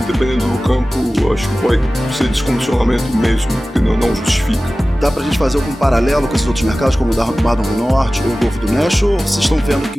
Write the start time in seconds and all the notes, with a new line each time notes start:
0.01 G1 G3 A#3 D4 F4 A#4, shaker
0.14 G1, kick, snare, shaker
0.39 G2 G3 A#3 D4 F4 A4, open hi-hat, shaker
0.54 shaker
0.66 G1, kick, shaker
0.78 G3 A#3 D4 F4 A#4
0.91 G2, open hi-hat, shaker
1.05 G1, shaker
1.17 G1 G3 A#3 D4 F4 G4, kick, snare, shaker
1.42 G2 G3 A#3 D4 F4 C5, open hi-hat, shaker
1.56 G3 A#3 D4 F4 A4, shaker
1.68 C2 D#3 A#3 C4 D4 G4, kick, shaker
1.83 snare
1.95 C3, open hi-hat, shaker
2.07 D#3 A#3 C4 D4 A4, shaker
2.21 C2, kick, snare, shaker
2.46 C3 D#3 A#3 C4 D4 G4, open hi-hat, shaker
2.60 shaker
2.72 C2, kick, shaker
2.85 D#3 A#3 C4 D4 A4
2.98 C3, open hi-hat, shaker
3.11 C2 D#3 A#3 C4 D4 A4, shaker
3.24 C2, kick, snare, shaker
3.36 D#3 A#3 C4 D4 G4
3.50 C3, open hi-hat, shaker
3.64 shaker
3.75 F2 F3 A3 D4 D#4 G4, kick, shaker
4.01 F1, open hi-hat, shaker
4.14 F2 F3 A3 D4 D#4 A4, shaker
4.27 F2, kick, snare, shaker
4.53 F1 F3 A3 D4 D#4 G4, open hi-hat, shaker
4.67 shaker
4.79 F2, kick, shaker
4.92 F3 A3 D4 D#4 A4
5.05 F1, open hi-hat, shaker
5.18 F2 F3 A3 D4 D#4 A4, shaker
5.31 F2, kick, snare, shaker
5.44 F3 A3 D4 D#4 G4
5.57 F1, open hi-hat, shaker
5.71 shaker
5.82 D#2 F3 A#3 D4 D#4 G4, kick, shaker
5.96 snare
6.08 D#1, open hi-hat, shaker
6.21 F3 A#3 D4 D#4 A#4, shaker
6.34 D#2, kick, snare, shaker
6.60 D#1 F3 A#3 D4 D#4 G4, open hi-hat, shaker
6.74 shaker
6.86 D#2, kick, shaker
6.99 F3 A#3 D4 D#4 A#4
7.12 D#1, open hi-hat, shaker
7.25 D#2 F3 A#3 D4 D#4 A#4, shaker
7.38 D#2, kick, snare, shaker
7.51 G3 A#3 D4 F4 A4
7.64 G2, open hi-hat, shaker
7.78 shaker
7.89 G1 G3 A#3 D4 F4 A4, kick, shaker
8.16 G2, open hi-hat, shaker
8.28 G1 G3 A#3 D4 F4 A#4, shaker
8.41 G1, kick, snare, shaker
8.67 G2 G3 A#3 D4 F4 A4, open hi-hat, shaker
8.81 shaker
8.93 G1, kick, shaker
9.06 G3 A#3 D4 F4 A#4
9.19 G2, snare, open hi-hat, shaker
9.32 G3 A#3 D4 F4 A#4, shaker
9.45 G1, kick, snare, shaker
9.58 G3 A#3 D4 F4 A4, snare
9.71 G2, snare, open hi-hat, shaker
9.84 snare, shaker